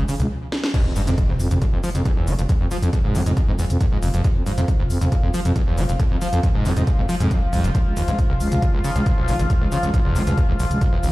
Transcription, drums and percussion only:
0.08 open hi-hat, shaker
0.20 closed hi-hat, mid tom, shaker
0.52 snare
0.64 snare
0.74 kick, closed hi-hat, crash, shaker
0.96 open hi-hat, shaker
1.07 closed hi-hat, shaker
1.18 kick, closed hi-hat, shaker
1.29 mid tom
1.40 open hi-hat, shaker
1.51 closed hi-hat, mid tom, shaker
1.62 kick, closed hi-hat, shaker
1.84 open hi-hat, shaker
1.95 closed hi-hat, mid tom, shaker
2.05 kick, closed hi-hat, shaker
2.27 open hi-hat, shaker
2.39 closed hi-hat, shaker
2.49 kick, closed hi-hat, shaker
2.71 open hi-hat, shaker
2.82 closed hi-hat, shaker
2.93 kick, closed hi-hat, shaker
3.04 mid tom
3.15 open hi-hat, shaker
3.26 closed hi-hat, mid tom, shaker
3.37 kick, closed hi-hat, shaker
3.59 open hi-hat, shaker
3.70 closed hi-hat, mid tom, shaker
3.81 kick, closed hi-hat, shaker
4.03 open hi-hat, shaker
4.14 closed hi-hat, shaker
4.24 kick, closed hi-hat, shaker
4.46 open hi-hat, shaker
4.58 closed hi-hat, shaker
4.68 kick, closed hi-hat, shaker
4.80 mid tom
4.90 open hi-hat, shaker
5.01 closed hi-hat, mid tom, shaker
5.12 kick, closed hi-hat, shaker
5.34 open hi-hat, shaker
5.45 closed hi-hat, mid tom, shaker
5.56 kick, closed hi-hat, shaker
5.78 open hi-hat, shaker
5.89 closed hi-hat, shaker
6.00 kick, closed hi-hat, shaker
6.21 open hi-hat, shaker
6.33 closed hi-hat, shaker
6.43 kick, closed hi-hat, shaker
6.55 mid tom
6.65 open hi-hat, shaker
6.77 closed hi-hat, mid tom, shaker
6.87 kick, closed hi-hat, shaker
7.09 open hi-hat, shaker
7.20 closed hi-hat, mid tom, shaker
7.31 kick, closed hi-hat, shaker
7.53 open hi-hat, shaker
7.64 closed hi-hat, shaker
7.75 kick, closed hi-hat, shaker
7.97 open hi-hat, shaker
8.08 closed hi-hat, shaker
8.19 kick, closed hi-hat, shaker
8.30 mid tom
8.40 open hi-hat, shaker
8.52 closed hi-hat, mid tom, shaker
8.62 kick, closed hi-hat, shaker
8.84 open hi-hat, shaker
8.96 closed hi-hat, mid tom, shaker
9.06 kick, closed hi-hat, shaker
9.28 open hi-hat, shaker
9.39 closed hi-hat, shaker
9.50 kick, closed hi-hat, shaker
9.72 open hi-hat, shaker
9.83 closed hi-hat, shaker
9.94 kick, closed hi-hat, shaker
10.05 mid tom
10.16 open hi-hat, shaker
10.27 closed hi-hat, mid tom, shaker
10.38 kick, closed hi-hat, shaker
10.60 open hi-hat, shaker
10.71 closed hi-hat, mid tom, shaker
10.81 kick, closed hi-hat, shaker
11.03 open hi-hat, shaker

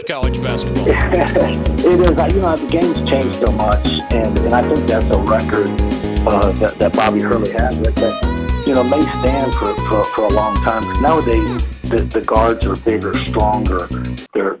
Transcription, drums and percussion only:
0.23 kick, hi-hat pedal, ride
0.37 ride
0.49 snare, hi-hat pedal
0.62 ride
0.75 snare, hi-hat pedal, ride
0.88 kick, snare, ride
1.01 kick, hi-hat pedal
1.14 ride
1.27 hi-hat pedal, ride
1.40 snare, ride
1.52 hi-hat pedal
1.66 kick, ride
1.78 snare, hi-hat pedal, ride
1.92 ride
2.04 kick, hi-hat pedal
2.18 ride
2.30 kick, hi-hat pedal, ride
2.43 ride
2.56 snare, hi-hat pedal
2.69 ride
2.81 snare, hi-hat pedal, ride
2.95 ride
3.07 hi-hat pedal
3.21 ride
3.33 hi-hat pedal, ride
3.46 kick, snare, ride
3.59 hi-hat pedal
3.72 kick, ride
3.85 snare, hi-hat pedal, ride
3.98 ride
4.11 kick, hi-hat pedal
4.24 ride
4.36 kick, hi-hat pedal, ride
4.50 ride
4.62 hi-hat pedal
4.76 ride
4.88 snare, hi-hat pedal, ride
5.01 kick, snare, ride
5.13 kick, hi-hat pedal
5.27 ride
5.39 hi-hat pedal, ride
5.53 snare, ride
5.65 hi-hat pedal
5.78 kick, ride
5.91 snare, hi-hat pedal, ride
6.04 ride
6.17 kick, hi-hat pedal
6.30 ride
6.42 kick, hi-hat pedal, ride
6.56 ride
6.68 hi-hat pedal
6.81 ride
6.93 snare, hi-hat pedal, ride
7.07 snare, ride
7.19 hi-hat pedal
7.33 ride
7.45 hi-hat pedal, ride
7.58 kick, ride
7.71 hi-hat pedal
7.84 kick, ride
7.96 snare, hi-hat pedal, ride
8.10 ride
8.23 kick, hi-hat pedal
8.37 ride
8.49 kick, hi-hat pedal, ride
8.63 snare, ride
8.75 hi-hat pedal
8.89 ride
9.01 snare, hi-hat pedal, ride
9.14 ride
9.26 kick, hi-hat pedal
9.40 snare, ride
9.52 kick, hi-hat pedal, ride
9.65 ride
9.78 hi-hat pedal
9.91 ride
10.04 hi-hat pedal, ride
10.17 ride
10.30 kick, snare, hi-hat pedal
10.43 ride
10.56 kick, hi-hat pedal, ride
10.70 ride
10.81 hi-hat pedal
10.95 kick, ride
11.07 snare, hi-hat pedal, ride
11.21 ride
11.33 kick, hi-hat pedal
11.47 ride
11.59 kick, hi-hat pedal, ride
11.72 ride
11.85 snare, hi-hat pedal
11.98 kick, ride
12.11 hi-hat pedal, ride
12.24 ride
12.36 kick, snare, hi-hat pedal
12.50 ride
12.62 kick, hi-hat pedal, ride
12.75 ride
12.88 hi-hat pedal
13.01 ride
13.13 snare, hi-hat pedal, ride
13.27 ride
13.40 kick, hi-hat pedal
13.53 ride
13.66 kick, hi-hat pedal, ride
13.79 ride
13.92 hi-hat pedal
14.05 ride
14.17 snare, hi-hat pedal, ride

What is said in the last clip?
college basketball? it is. You know, the game's changed so much, and and I think that's a record uh, that that Bobby Hurley has that, that you know may stand for for, for a long time. Because nowadays the, the guards are bigger, stronger. They're